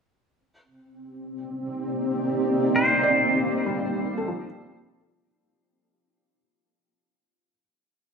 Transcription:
0.35 C4
0.58 G4
0.82 A#3
0.88 D5
1.02 D#4
2.76 C5
3.03 D5
3.66 G3
4.17 A4
4.28 F3

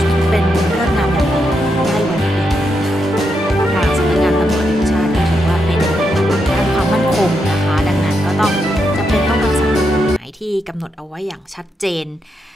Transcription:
Already playing: E2 B2 E3 G3 B3 E4 G4 B4
0.21 open hi-hat
0.55 snare, open hi-hat
0.70 A#4
0.87 C#2 G4, kick, open hi-hat
1.18 C2 C3 E3 G3 C4 D4 E4 C5, kick, open hi-hat
1.22 G4
1.51 A1 C4, kick, open hi-hat
1.85 snare, open hi-hat
2.15 G2 D3 G3 B3 D4 B4, open hi-hat
2.19 G1 B3 D4 G4
2.51 kick, open hi-hat
2.84 open hi-hat
3.01 snare
3.13 A4
3.17 A#4, snare, open hi-hat
3.35 D5
3.50 G1 G4, kick, open hi-hat
3.59 A4
3.64 A#4
3.79 D3 F#3 A3 D4 A4 D5
3.83 D2 D4 F#4, kick, open hi-hat
3.98 F4
4.14 D2 F#3 D4, kick, open hi-hat
4.49 snare, open hi-hat
4.82 D2, kick, open hi-hat
5.12 E2 B2 E3 G3 B3 E4 B4, kick, open hi-hat
5.17 G4
5.48 open hi-hat
5.75 A4
5.80 A#4, snare, open hi-hat
5.98 D5
6.12 G2 G4, snare
6.28 A4, snare
6.33 A#4
6.45 C2 C3 E3 G3 C4 E4 G4 C5 D5, kick, open hi-hat
6.63 G4, tambourine
6.79 A1, kick, open hi-hat, tambourine
6.83 C4
7.12 snare, open hi-hat, tambourine
7.29 tambourine
7.43 G1 G2 D3 G3 B3 D4, open hi-hat, tambourine
7.47 G3 B3 D4 G4 B4
7.78 kick, open hi-hat
8.11 open hi-hat, tambourine
8.27 snare, tambourine
8.43 G5, snare, open hi-hat, tambourine
8.62 E5, tambourine
8.76 G1 D5, kick, open hi-hat, tambourine
8.94 E5, tambourine
9.08 D2 D3 F#3 A3 D4 F#4 D5, kick, open hi-hat
9.12 A3 D4 A4
9.27 B4, tambourine
9.42 D2 A4, kick, open hi-hat, tambourine
9.74 F#4, snare, open hi-hat, tambourine
9.93 tambourine
10.08 D2, open hi-hat, tambourine

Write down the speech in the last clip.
เป็นเรื่องงามยามดีใกล้วันปีใหม่ไทยทางสำนักงานตำรวจแห่งชาติก็ถือว่าเป็นหน่วยงานหลักด้านความมั่นคงนะคะ ดังนั้นก็ต้องจำเป็นต้องรักษากฎหมายที่กำหนดเอาไว้อย่างชัดเจน